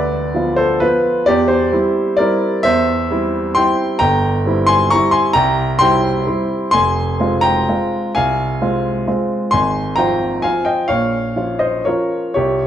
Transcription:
Already playing: D2 B4 D5
0.34 F3 B3 F4
0.56 A4 C5
0.80 F3 B3 F4 B4
1.26 E2 G4 D5
1.48 G4 C5
1.72 G3 C4 E4
2.17 G3 C4 E4 A#4 D5
2.63 E2 C5 E5
3.11 G3 C4 E4
3.55 G3 C4 E4 G5 C6
3.99 G1 G5 A#5
4.46 G3 C4 E4
4.67 G#5 C6
4.90 G3 C4 E4 A#5 C#6
5.11 G#5 C6
5.33 C2 G5 A#5
5.79 G3 C4 E4 G5 C6
6.27 G3 C4 E4
6.71 F1 G#5 C6
7.20 G#3 C4 F4
7.41 G5 A#5
7.69 G#3 C4 F4
8.15 C2 F5 G#5
8.62 G#3 C4 F4
9.07 G#3 C4 F4
9.51 G#1 G#5 C6
9.96 F3 C4 F4 G5 A#5
10.42 F3 C4 F4 F5 G#5
10.65 D#5 G5
10.88 A#1 C#5 F5
11.36 F3 C#4 F4
11.59 C5 D#5
11.85 F3 C#4 F4 A#4 C#5
12.34 C2 G4 C#5

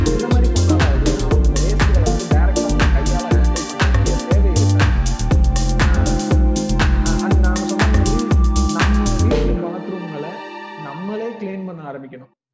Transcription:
Already playing: C4 D#4 F4 C5
0.06 F1 D#4 G4 G#4 A#4, open hi-hat, tambourine, shaker
0.20 closed hi-hat, shaker
0.31 kick, tambourine, shaker
0.44 closed hi-hat, shaker
0.56 F2, open hi-hat, tambourine, shaker
0.69 D#4 G4 G#4 D#5, snare, closed hi-hat, shaker
0.81 kick, snare, clap, tambourine, shaker
0.94 F1
1.06 D#4 G4 G#4 D5, snare, open hi-hat, tambourine, shaker
1.19 D#1, closed hi-hat, shaker
1.31 G1 A#3 D4 F4 G4 A4 A#4 D5 A5, kick, shaker
1.45 closed hi-hat, shaker
1.56 cross-stick, open hi-hat, shaker
1.70 D5, closed hi-hat, shaker
1.81 kick, clap, shaker
1.94 G2, closed hi-hat
2.06 G1 F4 A4 A#4 F5, open hi-hat, shaker
2.20 open hi-hat, shaker
2.31 F4 A4 A#4 D5, kick, shaker
2.56 F4 A4 A#4 D5, open hi-hat, shaker
2.69 G1, closed hi-hat, shaker
2.81 kick, clap, shaker
3.06 G1, open hi-hat, shaker
3.19 closed hi-hat, shaker
3.31 F4 A4 A#4 D5 G5, kick, shaker
3.45 closed hi-hat, shaker
3.56 cross-stick, open hi-hat, shaker
3.69 closed hi-hat, shaker
3.81 kick, clap, shaker
3.94 G2, cross-stick, closed hi-hat
4.06 G1 F4 A4 A#4 C5, open hi-hat, shaker
4.19 closed hi-hat, shaker
4.31 kick, shaker
4.56 G2 F4 A4 A#4 F5, open hi-hat, shaker
4.69 closed hi-hat, shaker
4.81 kick, clap, shaker
4.94 F1
5.06 G#3 D#4 F4 C5, open hi-hat, shaker
5.19 D#1, closed hi-hat, shaker
5.24 C5
5.31 F1 D#4 G4 G#4 C5, kick, shaker
5.44 closed hi-hat, shaker
5.56 cross-stick, open hi-hat, shaker
5.69 closed hi-hat, shaker
5.81 kick, clap, shaker
5.94 F2, closed hi-hat
6.06 F1 D#4 G4 G#4 D5, open hi-hat, shaker
6.19 open hi-hat, shaker
6.31 D#4 G4 G#4 C5, kick, shaker
6.56 D#4 G4 G#4 C5, open hi-hat, shaker
6.69 F1, closed hi-hat, shaker
6.80 kick, clap, shaker
7.06 F1 D6, open hi-hat, shaker
7.19 closed hi-hat, shaker
7.31 D#4 G4 G#4 C5, kick, shaker
7.44 closed hi-hat, shaker
7.56 cross-stick, open hi-hat, shaker
7.69 closed hi-hat, shaker
7.80 kick, clap, shaker
7.94 F2, cross-stick, closed hi-hat, shaker
8.06 F1 D#4 G4 G#4 A#4, open hi-hat, shaker
8.19 closed hi-hat, shaker
8.31 kick, shaker
8.44 closed hi-hat, shaker
8.56 C2, open hi-hat, shaker
8.69 D#4 G4 G#4 D#5, open hi-hat, shaker
8.81 kick, clap, shaker
8.94 closed hi-hat, shaker
9.06 D#1 D#4 G4 G#4 D5, open hi-hat, shaker
9.19 F2, closed hi-hat, shaker
9.31 G1 F4 G4 A4 A#4 D5, snare
9.39 D5
9.47 A5
9.53 A#5

